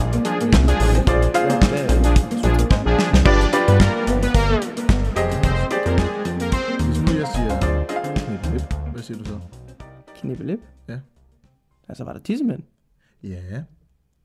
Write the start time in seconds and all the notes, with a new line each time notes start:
Already playing: A#1
0.13 A#3, closed hi-hat
0.25 F3 D4 G#4, muted clean electric guitar stroke, closed hi-hat
0.41 A#3, closed hi-hat
0.52 C2 C4, kick, snare, clap
0.67 F3 D4 G#4, closed hi-hat
0.80 A1, muted clean electric guitar stroke, open hi-hat
0.95 C4, closed hi-hat
1.07 A#1 F4 G#4 C5 D5, kick, closed hi-hat
1.22 muted clean electric guitar stroke, closed hi-hat
1.34 D4 F4 G#4 C5 F5, closed hi-hat
1.49 A#2 C4, closed hi-hat
1.62 kick, snare, clap
1.77 closed hi-hat
1.89 A#1 C4, closed hi-hat
2.04 F3 D4 G#4, closed hi-hat
2.16 kick, closed hi-hat
2.31 A#3, closed hi-hat
2.43 A#1 F3 D4 G#4, muted clean electric guitar stroke, closed hi-hat
2.59 A#3, closed hi-hat
2.71 G#2 C4, kick, snare
2.85 A#1 F3 D4 G#4
2.98 muted clean electric guitar stroke, snare
3.13 C2 C4, snare
3.25 G1 D4 F4 G4 B4 D5, kick, crash
3.41 muted clean electric guitar stroke, closed hi-hat
3.53 D4 F4 G4 B4 D5, closed hi-hat
3.67 G2 B3 B4, closed hi-hat
3.80 A#3 A#4, kick, snare, clap
3.95 A#3 A#4
4.07 G1 B3, closed hi-hat
4.22 B3 B4, closed hi-hat
4.34 G1 A#3 A#4, kick, closed hi-hat
4.50 A#3
4.62 muted clean electric guitar stroke, closed hi-hat
4.77 A#3, closed hi-hat
4.89 G1 B3, kick, snare, clap
5.05 closed hi-hat
5.16 F1 G4 G#4 C5 D#5, muted clean electric guitar stroke, closed hi-hat
5.31 C4, closed hi-hat
5.43 F1 C4 C5, kick, closed hi-hat
5.59 muted clean electric guitar stroke
5.71 D#4 G4 G#4 C5 D5, closed hi-hat
5.86 F2 A#3 C4 A#4, closed hi-hat
5.98 G#3 G#4, kick, snare, clap
6.13 G#3 G#4
6.25 F2 C4, closed hi-hat
6.40 A#3 A#4, closed hi-hat
6.52 C4 C5, kick, closed hi-hat
6.68 A#3
6.79 D#2, muted clean electric guitar stroke, closed hi-hat
6.95 A#3, closed hi-hat
7.07 F2 C4, kick, snare, clap
7.23 F5 A#5
7.34 F1 D#5 G#5, muted clean electric guitar stroke, closed hi-hat
7.49 C#2 C4 C5 F5, closed hi-hat
7.61 D2 F4 G#4 C5 D5, kick, closed hi-hat
7.78 muted clean electric guitar stroke
7.89 D4 F4 G#4 C5 D#5, closed hi-hat
7.96 F5
8.04 D3 C4, closed hi-hat
8.16 kick, snare, clap
8.43 D2 C4, closed hi-hat
8.58 closed hi-hat
8.71 D2, kick, closed hi-hat
8.86 A#3
8.98 muted clean electric guitar stroke, closed hi-hat
9.13 A#3, closed hi-hat
9.25 F2 C4, kick, snare, clap
9.41 closed hi-hat
9.52 B1, muted clean electric guitar stroke, closed hi-hat
9.68 C4, closed hi-hat
9.80 C2 D#4 G4 A#4 D5, kick, closed hi-hat
9.95 muted clean electric guitar stroke
10.07 D#4 G4 A#4 D5, closed hi-hat
10.22 C3 C4, closed hi-hat
10.35 kick, snare, clap
10.62 C2 C4, closed hi-hat
10.77 closed hi-hat
10.89 kick, closed hi-hat
11.04 A#3, closed hi-hat
11.16 C2, muted clean electric guitar stroke, closed hi-hat
11.32 A#3, closed hi-hat
11.44 C3 C4 G5, kick, snare, clap
11.71 C2 C6, muted clean electric guitar stroke, open hi-hat
11.86 B1 C4, closed hi-hat